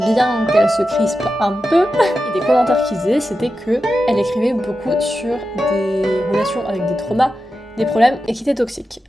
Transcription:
0, 0, Header, 1, 3, 480
1, 0, Start_track
1, 0, Tempo, 736196
1, 1728, Time_signature, 4, 2, 24, 8
1, 5387, End_track
2, 0, Start_track
2, 0, Title_t, "Resonator guitar played with a steel bar"
2, 0, Program_c, 0, 25
2, 0, Note_on_c, 0, 76, 92
2, 123, Note_off_c, 0, 76, 0
2, 129, Note_on_c, 0, 74, 94
2, 308, Note_off_c, 0, 74, 0
2, 316, Note_on_c, 0, 76, 89
2, 780, Note_off_c, 0, 76, 0
2, 782, Note_on_c, 0, 74, 90
2, 1060, Note_off_c, 0, 74, 0
2, 1068, Note_on_c, 0, 74, 91
2, 1258, Note_off_c, 0, 74, 0
2, 1262, Note_on_c, 0, 71, 75
2, 1404, Note_off_c, 0, 71, 0
2, 1407, Note_on_c, 0, 74, 86
2, 1571, Note_off_c, 0, 74, 0
2, 1574, Note_on_c, 0, 76, 81
2, 2476, Note_off_c, 0, 76, 0
2, 2500, Note_on_c, 0, 71, 84
2, 3640, Note_on_c, 0, 73, 91
2, 3682, Note_off_c, 0, 71, 0
2, 3935, Note_on_c, 0, 71, 80
2, 3944, Note_off_c, 0, 73, 0
2, 4112, Note_off_c, 0, 71, 0
2, 4131, Note_on_c, 0, 73, 74
2, 5063, Note_off_c, 0, 73, 0
2, 5387, End_track
3, 0, Start_track
3, 0, Title_t, "Steel-string acoustic guitar"
3, 0, Program_c, 1, 25
3, 0, Note_on_c, 1, 40, 75
3, 0, Note_on_c, 1, 62, 57
3, 106, Note_on_c, 1, 56, 54
3, 253, Note_off_c, 1, 40, 0
3, 300, Note_on_c, 1, 52, 61
3, 584, Note_off_c, 1, 62, 0
3, 595, Note_on_c, 1, 62, 55
3, 737, Note_off_c, 1, 52, 0
3, 776, Note_on_c, 1, 47, 66
3, 1075, Note_off_c, 1, 56, 0
3, 1077, Note_on_c, 1, 56, 58
3, 1215, Note_off_c, 1, 47, 0
3, 1256, Note_on_c, 1, 52, 65
3, 1259, Note_off_c, 1, 62, 0
3, 1261, Note_on_c, 1, 62, 57
3, 1560, Note_on_c, 1, 68, 66
3, 1694, Note_off_c, 1, 52, 0
3, 1735, Note_on_c, 1, 40, 81
3, 1737, Note_off_c, 1, 62, 0
3, 1739, Note_on_c, 1, 62, 67
3, 1759, Note_off_c, 1, 56, 0
3, 1759, Note_off_c, 1, 68, 0
3, 2033, Note_on_c, 1, 56, 53
3, 2174, Note_off_c, 1, 40, 0
3, 2213, Note_on_c, 1, 52, 64
3, 2507, Note_off_c, 1, 62, 0
3, 2510, Note_on_c, 1, 62, 53
3, 2652, Note_off_c, 1, 52, 0
3, 2692, Note_on_c, 1, 47, 62
3, 2985, Note_off_c, 1, 56, 0
3, 2988, Note_on_c, 1, 56, 57
3, 3132, Note_off_c, 1, 47, 0
3, 3172, Note_on_c, 1, 52, 61
3, 3173, Note_off_c, 1, 62, 0
3, 3175, Note_on_c, 1, 62, 56
3, 3468, Note_on_c, 1, 68, 61
3, 3612, Note_off_c, 1, 52, 0
3, 3651, Note_on_c, 1, 40, 86
3, 3652, Note_off_c, 1, 62, 0
3, 3654, Note_on_c, 1, 62, 67
3, 3674, Note_off_c, 1, 56, 0
3, 3674, Note_off_c, 1, 68, 0
3, 3946, Note_on_c, 1, 56, 60
3, 4091, Note_off_c, 1, 40, 0
3, 4127, Note_on_c, 1, 52, 71
3, 4425, Note_off_c, 1, 62, 0
3, 4427, Note_on_c, 1, 62, 49
3, 4569, Note_off_c, 1, 52, 0
3, 4611, Note_on_c, 1, 47, 61
3, 4893, Note_off_c, 1, 56, 0
3, 4901, Note_on_c, 1, 56, 53
3, 5051, Note_off_c, 1, 47, 0
3, 5074, Note_off_c, 1, 62, 0
3, 5081, Note_on_c, 1, 52, 61
3, 5083, Note_on_c, 1, 62, 61
3, 5387, Note_off_c, 1, 52, 0
3, 5387, Note_off_c, 1, 56, 0
3, 5387, Note_off_c, 1, 62, 0
3, 5387, End_track
0, 0, End_of_file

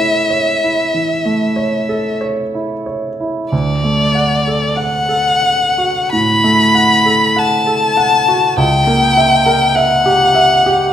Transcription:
0, 0, Header, 1, 3, 480
1, 0, Start_track
1, 0, Key_signature, 2, "major"
1, 0, Tempo, 1273885
1, 1327, Time_signature, 4, 2, 24, 8
1, 1801, Tempo, 1366743
1, 2281, Tempo, 1237113
1, 2761, Tempo, 1195219
1, 4184, End_track
2, 0, Start_track
2, 0, Title_t, "Violin"
2, 0, Program_c, 0, 40
2, 0, Note_on_c, 0, 76, 59
2, 833, Note_off_c, 0, 76, 0
2, 1325, Note_on_c, 0, 74, 59
2, 1793, Note_on_c, 0, 78, 70
2, 1799, Note_off_c, 0, 74, 0
2, 2269, Note_off_c, 0, 78, 0
2, 2271, Note_on_c, 0, 83, 80
2, 2762, Note_on_c, 0, 81, 68
2, 2768, Note_off_c, 0, 83, 0
2, 3240, Note_off_c, 0, 81, 0
2, 3242, Note_on_c, 0, 79, 75
2, 3712, Note_on_c, 0, 78, 86
2, 3718, Note_off_c, 0, 79, 0
2, 4184, Note_off_c, 0, 78, 0
2, 4184, End_track
3, 0, Start_track
3, 0, Title_t, "Grand piano"
3, 0, Program_c, 1, 0
3, 0, Control_c, 1, 64, 127
3, 0, Note_on_c, 1, 45, 44
3, 0, Note_on_c, 1, 57, 33
3, 0, Note_on_c, 1, 64, 32
3, 0, Note_on_c, 1, 69, 36
3, 0, Note_on_c, 1, 73, 38
3, 73, Note_off_c, 1, 73, 0
3, 113, Note_on_c, 1, 73, 33
3, 190, Note_off_c, 1, 64, 0
3, 240, Note_on_c, 1, 64, 35
3, 309, Note_off_c, 1, 73, 0
3, 346, Note_off_c, 1, 45, 0
3, 355, Note_on_c, 1, 52, 33
3, 431, Note_off_c, 1, 64, 0
3, 472, Note_off_c, 1, 57, 0
3, 472, Note_on_c, 1, 57, 33
3, 548, Note_off_c, 1, 52, 0
3, 588, Note_on_c, 1, 73, 36
3, 666, Note_off_c, 1, 57, 0
3, 712, Note_off_c, 1, 69, 0
3, 712, Note_on_c, 1, 69, 37
3, 784, Note_off_c, 1, 73, 0
3, 832, Note_on_c, 1, 73, 37
3, 907, Note_off_c, 1, 69, 0
3, 959, Note_on_c, 1, 64, 33
3, 1030, Note_off_c, 1, 73, 0
3, 1078, Note_on_c, 1, 73, 35
3, 1156, Note_off_c, 1, 64, 0
3, 1207, Note_on_c, 1, 64, 35
3, 1277, Note_off_c, 1, 73, 0
3, 1327, Note_on_c, 1, 38, 41
3, 1328, Note_off_c, 1, 64, 0
3, 1332, Control_c, 1, 64, 0
3, 1401, Control_c, 1, 64, 127
3, 1446, Note_on_c, 1, 57, 33
3, 1563, Note_on_c, 1, 78, 37
3, 1634, Note_off_c, 1, 57, 0
3, 1686, Note_on_c, 1, 69, 36
3, 1752, Note_off_c, 1, 78, 0
3, 1797, Note_on_c, 1, 78, 42
3, 1870, Note_off_c, 1, 69, 0
3, 1909, Note_on_c, 1, 69, 36
3, 1985, Note_off_c, 1, 78, 0
3, 2029, Note_on_c, 1, 78, 37
3, 2109, Note_off_c, 1, 69, 0
3, 2153, Note_on_c, 1, 66, 35
3, 2229, Note_off_c, 1, 78, 0
3, 2266, Note_off_c, 1, 38, 0
3, 2274, Note_on_c, 1, 45, 36
3, 2352, Note_off_c, 1, 66, 0
3, 2395, Note_on_c, 1, 57, 39
3, 2475, Note_off_c, 1, 45, 0
3, 2513, Note_on_c, 1, 78, 40
3, 2590, Note_off_c, 1, 57, 0
3, 2635, Note_on_c, 1, 69, 42
3, 2707, Note_off_c, 1, 78, 0
3, 2753, Note_on_c, 1, 78, 46
3, 2829, Note_off_c, 1, 69, 0
3, 2876, Note_on_c, 1, 69, 40
3, 2951, Note_off_c, 1, 78, 0
3, 2997, Note_on_c, 1, 78, 50
3, 3073, Note_off_c, 1, 69, 0
3, 3123, Note_on_c, 1, 66, 44
3, 3192, Note_off_c, 1, 78, 0
3, 3238, Note_on_c, 1, 37, 52
3, 3242, Note_off_c, 1, 66, 0
3, 3250, Control_c, 1, 64, 0
3, 3326, Control_c, 1, 64, 127
3, 3357, Note_on_c, 1, 58, 46
3, 3479, Note_on_c, 1, 76, 45
3, 3549, Note_off_c, 1, 58, 0
3, 3596, Note_on_c, 1, 70, 46
3, 3670, Note_off_c, 1, 76, 0
3, 3714, Note_on_c, 1, 76, 51
3, 3790, Note_off_c, 1, 70, 0
3, 3835, Note_on_c, 1, 67, 49
3, 3910, Note_off_c, 1, 76, 0
3, 3951, Note_on_c, 1, 76, 50
3, 4031, Note_off_c, 1, 67, 0
3, 4078, Note_on_c, 1, 67, 47
3, 4149, Note_off_c, 1, 76, 0
3, 4183, Note_off_c, 1, 37, 0
3, 4184, Note_off_c, 1, 67, 0
3, 4184, End_track
0, 0, End_of_file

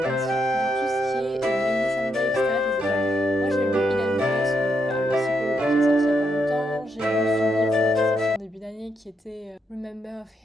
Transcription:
0, 0, Header, 1, 4, 480
1, 0, Start_track
1, 0, Tempo, 465116
1, 52, Time_signature, 3, 2, 24, 8
1, 8626, End_track
2, 0, Start_track
2, 0, Title_t, "Recorder"
2, 0, Program_c, 0, 74
2, 51, Note_on_c, 0, 74, 83
2, 101, Note_on_c, 0, 72, 90
2, 111, Note_off_c, 0, 74, 0
2, 281, Note_off_c, 0, 72, 0
2, 287, Note_on_c, 0, 79, 84
2, 1227, Note_off_c, 0, 79, 0
2, 1469, Note_on_c, 0, 76, 103
2, 2154, Note_off_c, 0, 76, 0
2, 2207, Note_on_c, 0, 74, 88
2, 2443, Note_on_c, 0, 72, 88
2, 2458, Note_off_c, 0, 74, 0
2, 2913, Note_off_c, 0, 72, 0
2, 2919, Note_on_c, 0, 74, 96
2, 3627, Note_on_c, 0, 72, 86
2, 3642, Note_off_c, 0, 74, 0
2, 3858, Note_on_c, 0, 71, 78
2, 3874, Note_off_c, 0, 72, 0
2, 4328, Note_off_c, 0, 71, 0
2, 4334, Note_on_c, 0, 74, 103
2, 5064, Note_on_c, 0, 72, 79
2, 5079, Note_off_c, 0, 74, 0
2, 5304, Note_on_c, 0, 76, 88
2, 5319, Note_off_c, 0, 72, 0
2, 5786, Note_off_c, 0, 76, 0
2, 5792, Note_on_c, 0, 74, 83
2, 6980, Note_off_c, 0, 74, 0
2, 7241, Note_on_c, 0, 76, 106
2, 7924, Note_off_c, 0, 76, 0
2, 7965, Note_on_c, 0, 74, 96
2, 8202, Note_off_c, 0, 74, 0
2, 8218, Note_on_c, 0, 72, 106
2, 8431, Note_off_c, 0, 72, 0
2, 8437, Note_on_c, 0, 76, 102
2, 8626, Note_off_c, 0, 76, 0
2, 8626, End_track
3, 0, Start_track
3, 0, Title_t, "Lute"
3, 0, Program_c, 1, 24
3, 18, Note_on_c, 1, 60, 51
3, 30, Note_on_c, 1, 64, 46
3, 43, Note_on_c, 1, 67, 47
3, 56, Note_on_c, 1, 48, 54
3, 1430, Note_off_c, 1, 60, 0
3, 1436, Note_off_c, 1, 64, 0
3, 1443, Note_off_c, 1, 67, 0
3, 1462, Note_on_c, 1, 60, 50
3, 1470, Note_on_c, 1, 64, 49
3, 1487, Note_on_c, 1, 67, 48
3, 2402, Note_off_c, 1, 60, 0
3, 2406, Note_off_c, 1, 64, 0
3, 2415, Note_off_c, 1, 67, 0
3, 2416, Note_on_c, 1, 60, 51
3, 2426, Note_on_c, 1, 64, 51
3, 2437, Note_on_c, 1, 67, 51
3, 2595, Note_off_c, 1, 48, 0
3, 2882, Note_off_c, 1, 60, 0
3, 2887, Note_on_c, 1, 59, 48
3, 2895, Note_off_c, 1, 64, 0
3, 2899, Note_on_c, 1, 62, 52
3, 2903, Note_off_c, 1, 67, 0
3, 2914, Note_on_c, 1, 67, 50
3, 2924, Note_on_c, 1, 43, 54
3, 3826, Note_off_c, 1, 59, 0
3, 3832, Note_off_c, 1, 62, 0
3, 3840, Note_off_c, 1, 67, 0
3, 3846, Note_on_c, 1, 59, 49
3, 3857, Note_on_c, 1, 62, 51
3, 3868, Note_on_c, 1, 67, 53
3, 4310, Note_off_c, 1, 43, 0
3, 4312, Note_off_c, 1, 59, 0
3, 4316, Note_on_c, 1, 60, 46
3, 4323, Note_off_c, 1, 62, 0
3, 4327, Note_off_c, 1, 67, 0
3, 4327, Note_on_c, 1, 64, 48
3, 4339, Note_on_c, 1, 67, 46
3, 4352, Note_on_c, 1, 48, 57
3, 5256, Note_off_c, 1, 60, 0
3, 5268, Note_on_c, 1, 60, 46
3, 5269, Note_off_c, 1, 64, 0
3, 5276, Note_off_c, 1, 67, 0
3, 5287, Note_on_c, 1, 64, 47
3, 5296, Note_on_c, 1, 67, 47
3, 5754, Note_off_c, 1, 48, 0
3, 5756, Note_on_c, 1, 57, 48
3, 5758, Note_off_c, 1, 60, 0
3, 5768, Note_off_c, 1, 64, 0
3, 5771, Note_on_c, 1, 62, 46
3, 5772, Note_off_c, 1, 67, 0
3, 5782, Note_on_c, 1, 65, 44
3, 5800, Note_on_c, 1, 50, 50
3, 6967, Note_off_c, 1, 50, 0
3, 7186, Note_off_c, 1, 57, 0
3, 7194, Note_off_c, 1, 62, 0
3, 7199, Note_off_c, 1, 65, 0
3, 7218, Note_on_c, 1, 57, 57
3, 7233, Note_on_c, 1, 60, 56
3, 7240, Note_on_c, 1, 64, 59
3, 7251, Note_on_c, 1, 45, 61
3, 8626, Note_off_c, 1, 45, 0
3, 8626, Note_off_c, 1, 57, 0
3, 8626, Note_off_c, 1, 60, 0
3, 8626, Note_off_c, 1, 64, 0
3, 8626, End_track
4, 0, Start_track
4, 0, Title_t, "Bassoon"
4, 0, Program_c, 2, 70
4, 53, Note_on_c, 2, 48, 61
4, 2594, Note_off_c, 2, 48, 0
4, 2921, Note_on_c, 2, 43, 63
4, 4309, Note_off_c, 2, 43, 0
4, 4352, Note_on_c, 2, 48, 63
4, 5754, Note_off_c, 2, 48, 0
4, 5792, Note_on_c, 2, 50, 63
4, 6980, Note_off_c, 2, 50, 0
4, 7245, Note_on_c, 2, 45, 78
4, 8626, Note_off_c, 2, 45, 0
4, 8626, End_track
0, 0, End_of_file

